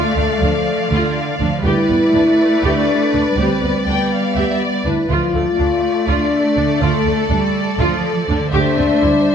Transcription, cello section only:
0, 0, Header, 1, 2, 480
1, 0, Start_track
1, 0, Tempo, 491803
1, 1609, Time_signature, 7, 3, 24, 8
1, 9124, End_track
2, 0, Start_track
2, 0, Title_t, "Cello section"
2, 0, Program_c, 0, 48
2, 0, Note_on_c, 0, 57, 42
2, 368, Note_off_c, 0, 57, 0
2, 399, Note_on_c, 0, 53, 47
2, 884, Note_off_c, 0, 53, 0
2, 884, Note_on_c, 0, 50, 47
2, 1357, Note_on_c, 0, 53, 48
2, 1367, Note_off_c, 0, 50, 0
2, 1592, Note_on_c, 0, 55, 47
2, 1598, Note_off_c, 0, 53, 0
2, 2075, Note_on_c, 0, 57, 55
2, 2081, Note_off_c, 0, 55, 0
2, 3282, Note_off_c, 0, 57, 0
2, 3289, Note_on_c, 0, 55, 36
2, 4700, Note_off_c, 0, 55, 0
2, 4965, Note_on_c, 0, 53, 37
2, 5414, Note_off_c, 0, 53, 0
2, 5441, Note_on_c, 0, 57, 42
2, 7092, Note_off_c, 0, 57, 0
2, 7128, Note_on_c, 0, 55, 45
2, 7605, Note_on_c, 0, 53, 49
2, 7609, Note_off_c, 0, 55, 0
2, 8077, Note_off_c, 0, 53, 0
2, 8082, Note_on_c, 0, 50, 48
2, 8321, Note_off_c, 0, 50, 0
2, 8325, Note_on_c, 0, 57, 54
2, 8797, Note_off_c, 0, 57, 0
2, 8808, Note_on_c, 0, 55, 47
2, 9124, Note_off_c, 0, 55, 0
2, 9124, End_track
0, 0, End_of_file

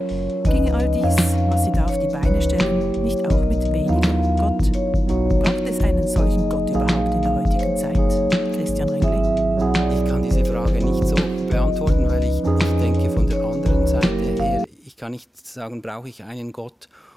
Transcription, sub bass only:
0, 0, Header, 1, 2, 480
1, 0, Start_track
1, 0, Key_signature, 6, "major"
1, 0, Tempo, 714286
1, 302, Time_signature, 4, 2, 24, 8
1, 9843, End_track
2, 0, Start_track
2, 0, Title_t, "Sub bass"
2, 0, Program_c, 0, 38
2, 67, Note_on_c, 0, 30, 80
2, 191, Note_off_c, 0, 30, 0
2, 304, Note_on_c, 0, 37, 106
2, 641, Note_off_c, 0, 37, 0
2, 692, Note_on_c, 0, 41, 88
2, 1111, Note_off_c, 0, 41, 0
2, 1170, Note_on_c, 0, 35, 94
2, 1253, Note_off_c, 0, 35, 0
2, 1502, Note_on_c, 0, 37, 90
2, 1713, Note_off_c, 0, 37, 0
2, 1749, Note_on_c, 0, 30, 104
2, 1957, Note_off_c, 0, 30, 0
2, 1989, Note_on_c, 0, 31, 89
2, 2112, Note_off_c, 0, 31, 0
2, 2222, Note_on_c, 0, 35, 108
2, 2559, Note_off_c, 0, 35, 0
2, 2613, Note_on_c, 0, 39, 82
2, 3032, Note_off_c, 0, 39, 0
2, 3091, Note_on_c, 0, 34, 103
2, 3173, Note_off_c, 0, 34, 0
2, 3427, Note_on_c, 0, 35, 93
2, 3636, Note_off_c, 0, 35, 0
2, 3904, Note_on_c, 0, 37, 90
2, 4029, Note_off_c, 0, 37, 0
2, 4143, Note_on_c, 0, 30, 108
2, 4480, Note_off_c, 0, 30, 0
2, 4532, Note_on_c, 0, 34, 91
2, 4951, Note_off_c, 0, 34, 0
2, 5011, Note_on_c, 0, 29, 95
2, 5094, Note_off_c, 0, 29, 0
2, 5345, Note_on_c, 0, 30, 88
2, 5555, Note_off_c, 0, 30, 0
2, 5832, Note_on_c, 0, 32, 87
2, 5954, Note_off_c, 0, 32, 0
2, 6065, Note_on_c, 0, 32, 97
2, 6453, Note_on_c, 0, 35, 88
2, 6463, Note_off_c, 0, 32, 0
2, 6872, Note_off_c, 0, 35, 0
2, 6932, Note_on_c, 0, 30, 95
2, 7014, Note_off_c, 0, 30, 0
2, 7267, Note_on_c, 0, 32, 91
2, 7476, Note_off_c, 0, 32, 0
2, 7744, Note_on_c, 0, 33, 90
2, 7870, Note_off_c, 0, 33, 0
2, 7983, Note_on_c, 0, 37, 104
2, 8320, Note_off_c, 0, 37, 0
2, 8370, Note_on_c, 0, 41, 80
2, 8790, Note_off_c, 0, 41, 0
2, 8851, Note_on_c, 0, 35, 97
2, 8933, Note_off_c, 0, 35, 0
2, 9184, Note_on_c, 0, 37, 104
2, 9394, Note_off_c, 0, 37, 0
2, 9428, Note_on_c, 0, 30, 96
2, 9636, Note_off_c, 0, 30, 0
2, 9666, Note_on_c, 0, 31, 92
2, 9791, Note_off_c, 0, 31, 0
2, 9843, End_track
0, 0, End_of_file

